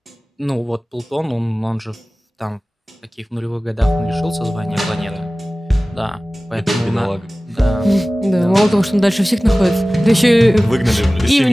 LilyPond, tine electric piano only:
\new Staff \with { instrumentName = "Tine electric piano" } { \time 12/8 \key e \major \tempo 4. = 64 r1. | <e gis' d'' fis''>1. | <b a' cis'' dis''>2. <fis gis' ais' e''>2. | }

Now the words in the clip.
ну вот Плутон, он, он же в- там в каких нулевых годах он лишился звания Да, планеты. да, Да, поэтому... на-. Да, Да, Да, мало да. того, что он дальше всех находится. Да еще Выгнали из и семьи.